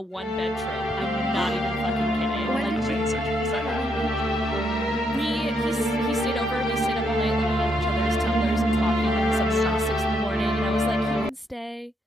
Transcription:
0.15 3.61 D2 soft
0.15 0.99 A3 soft
0.15 0.57 A4 soft
0.15 2.74 F5 soft
0.59 1.87 G4 soft
1.02 1.46 C4 soft
1.46 1.90 A#3 soft
1.90 2.34 A3 soft
1.90 2.76 F4 soft
2.34 2.78 G3 soft
2.77 3.64 A3 soft
2.77 3.63 A4 soft
2.77 3.64 F5 soft
3.64 6.98 D2 soft
3.64 4.08 A#3 soft
3.64 4.51 G4 soft
3.64 5.34 E5 soft
4.08 4.51 A3 soft
4.51 4.92 G3 soft
4.51 5.32 A#4 soft
4.91 7.02 A#3 soft
5.33 5.76 A#4 soft
5.33 6.20 D5 soft
5.77 6.20 A4 soft
6.19 6.60 G4 soft
6.19 7.02 G5 soft
6.61 7.01 G4 soft
7.02 10.26 D2 soft
7.02 7.81 A3 soft
7.02 7.43 A4 soft
7.02 8.62 F5 soft
7.43 8.64 F4 soft
7.83 8.23 A3 soft
8.24 8.65 A#3 soft
8.64 10.29 A3 soft
8.64 9.05 F4 soft
8.64 9.45 F5 soft
9.06 9.47 G4 soft
9.46 9.88 A4 soft
9.46 10.30 E5 soft
9.89 10.31 G4 soft
10.29 11.29 D2 soft
10.29 11.14 A3 soft
10.29 10.73 F4 soft
10.29 11.14 D5 soft
10.74 11.15 F4 soft
11.15 11.29 G3 soft
11.15 11.29 A4 soft
11.15 11.29 D5 soft

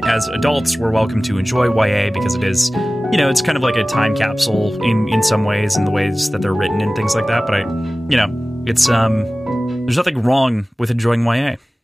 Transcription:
0.00 0.29 D2 medium
0.00 0.30 D3 medium
0.00 0.34 F#3 soft
0.00 0.36 F#4 medium
0.00 1.53 E5 medium
0.00 0.35 F#5 medium
0.00 1.56 E6 loud
0.35 2.13 E2 soft
0.96 2.16 B2 soft
1.55 2.13 C#5 medium
1.55 2.16 C#6 medium
2.16 3.90 B2 soft
2.16 2.73 B4 soft
2.16 2.76 B5 medium
2.74 3.94 F#3 soft
2.74 3.03 G#4 medium
2.74 3.05 G#5 medium
3.04 3.60 F#4 soft
3.04 3.64 F#5 medium
3.64 3.92 D5 medium
3.64 3.93 D6 medium
3.92 5.72 C#3 medium
3.92 4.80 C#5 medium
3.92 4.83 C#6 medium
4.53 5.76 F#3 soft
4.81 5.11 B4 medium
4.81 5.13 B5 medium
5.12 5.72 A4 medium
5.12 5.75 A5 medium
5.75 7.60 D3 soft
5.75 6.50 F#4 medium
5.75 6.54 F#5 medium
6.39 7.64 F#3 soft
6.54 6.70 G#4 soft
6.54 6.70 G#5 medium
6.69 6.85 A4 soft
6.69 6.85 A5 medium
6.86 7.01 B4 soft
6.86 7.02 B5 medium
7.02 7.17 C#5 medium
7.02 7.17 C#6 medium
7.18 7.33 D5 soft
7.18 7.33 D6 medium
7.33 8.82 E5 soft
7.33 8.86 E6 medium
7.65 9.43 E2 soft
8.28 9.46 B2 soft
8.85 9.43 C#5 medium
8.85 9.46 C#6 medium
9.46 9.90 B2 soft
9.46 9.90 B4 soft
9.46 9.90 B5 medium

